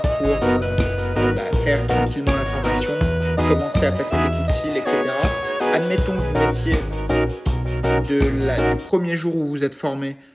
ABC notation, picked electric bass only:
X:1
M:4/4
L:1/16
Q:"Swing 16ths" 1/4=81
K:B
V:1 name="Picked electric bass" clef=bass
z G,,, F,,,2 F,,,2 G,,, z A,,,2 A,,, z G,,,3 z | E,,2 E,, z F,, z E,,2 z8 | z B,,, A,,,2 G,,,2 A,,, z B,,,2 B,,, z A,,,3 z |]